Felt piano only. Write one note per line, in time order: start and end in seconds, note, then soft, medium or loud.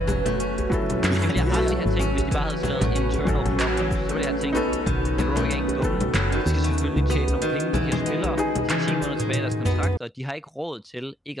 0.70 1.48 F#3 medium
0.70 1.49 E4 medium
0.74 1.50 A4 medium
1.52 2.29 F#3 medium
1.52 2.30 E4 medium
1.52 2.31 A4 medium
3.25 4.50 F#3 medium
3.25 4.51 C#4 medium
3.29 4.52 A4 medium
4.53 5.79 B3 medium
4.53 5.78 D#4 loud
4.57 5.80 A4 loud
5.81 6.59 D#3 medium
5.81 6.60 B3 medium
5.81 6.61 A4 loud
8.37 9.62 D#4 medium
8.37 9.63 G#4 loud